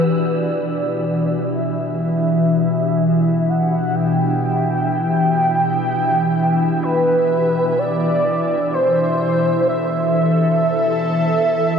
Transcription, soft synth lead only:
0.00 0.10 B4 medium
0.09 1.55 D5 loud
1.54 2.02 E5 loud
2.02 3.51 E5 loud
3.49 3.97 F#5 loud
3.95 6.85 G5 loud
6.83 7.80 B4 loud
7.79 8.75 D5 loud
8.74 9.67 C5 loud
9.68 11.79 E5 loud

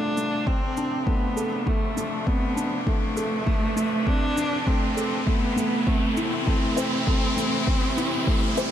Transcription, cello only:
0.00 0.48 D4 loud
0.47 1.09 C4 loud
1.07 1.68 B3 loud
1.67 2.29 A3 medium
2.28 2.87 B3 medium
2.88 4.09 A3 loud
4.07 4.69 D4 loud
4.67 5.29 C4 loud
5.27 5.89 B3 loud
5.87 6.19 A3 medium
6.18 8.71 C4 loud

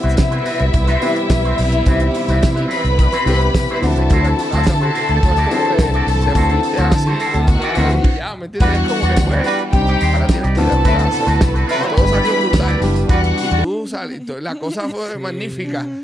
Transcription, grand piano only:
0.00 0.38 E3 medium
0.00 0.38 B3 medium
0.00 0.38 C4 medium
0.00 0.38 G4 medium
1.02 1.59 E3 medium
1.02 1.60 B3 medium
1.02 1.60 C4 medium
1.02 1.60 G4 medium
1.86 1.93 D#3 medium
1.86 2.63 B3 medium
1.86 2.63 C4 medium
1.86 2.63 G4 medium
1.93 2.66 E3 medium
3.26 3.80 E3 medium
3.26 3.83 B3 medium
3.26 3.81 C4 medium
3.26 3.84 G4 loud
3.82 4.72 E3 medium
3.82 4.73 C4 medium
3.82 4.73 D4 medium
3.82 4.73 F#4 loud
5.51 6.08 E3 medium
5.51 6.08 C4 medium
5.51 6.09 D4 medium
5.51 5.58 G#4 medium
5.59 6.12 A4 medium
6.35 7.12 E3 medium
6.35 7.12 C4 medium
6.35 7.12 D4 medium
6.35 7.12 F#4 medium
7.76 8.04 E3 medium
7.76 8.04 C4 medium
7.76 8.04 D4 medium
7.76 8.05 F#4 loud
8.60 9.37 E3 medium
8.60 9.37 G3 medium
8.60 9.37 B3 medium
8.60 9.37 D4 medium
8.60 9.37 F#4 medium
9.73 10.30 G3 medium
9.73 10.30 C4 medium
9.73 9.80 D4 medium
9.80 10.34 D#4 loud
10.57 11.47 E3 loud
10.57 11.47 B3 medium
10.57 11.47 C4 loud
10.57 11.47 D4 medium
10.57 11.48 F#4 loud
11.97 12.54 E3 medium
11.97 12.55 G3 medium
11.97 12.55 B3 medium
11.97 12.55 D4 medium
11.97 12.55 G4 loud
12.82 13.01 E3 medium
12.82 13.01 G3 medium
12.82 13.01 B3 medium
12.82 13.01 D4 medium
12.82 13.01 G4 medium
13.09 13.64 E3 medium
13.09 13.64 G3 medium
13.09 13.64 B3 medium
13.09 13.64 D4 medium
13.09 13.64 F#4 medium

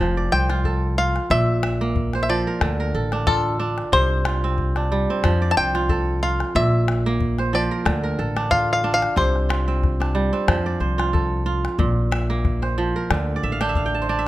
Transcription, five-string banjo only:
0.32 0.98 G5 medium
0.98 1.31 F5 medium
1.31 2.21 E5 medium
2.23 2.29 E5 medium
2.30 2.91 D5 medium
3.27 3.93 A4 medium
3.93 4.87 C5 loud
5.51 5.57 A5 medium
5.57 6.18 G5 loud
6.23 6.55 F5 medium
6.56 7.54 E5 medium
7.55 8.16 D5 medium
8.51 8.72 F5 loud
8.73 8.93 F5 medium
8.94 9.15 F5 medium
9.17 10.12 C5 medium

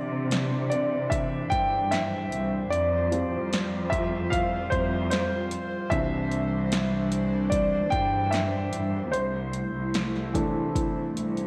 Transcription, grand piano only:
0.00 2.74 D3 medium
0.00 2.73 E3 soft
0.00 2.74 C4 medium
0.00 0.67 D5 medium
0.70 1.12 D5 medium
1.10 1.52 E5 medium
1.50 1.92 G5 loud
1.91 2.74 E5 medium
2.70 3.95 D5 medium
3.11 5.87 F3 soft
3.11 5.87 G3 soft
3.11 5.88 C4 medium
3.90 4.32 E5 medium
4.30 4.72 F5 medium
4.70 5.08 C5 medium
5.10 5.93 C5 medium
5.90 6.44 E3 medium
5.90 6.45 C4 soft
5.90 6.45 D4 medium
5.90 7.56 E5 medium
7.50 7.92 D5 medium
7.90 8.00 G5 medium
8.31 9.08 E5 medium
9.12 11.47 C5 medium
10.34 10.88 E3 medium
10.34 10.89 A3 soft
10.34 10.89 D4 medium

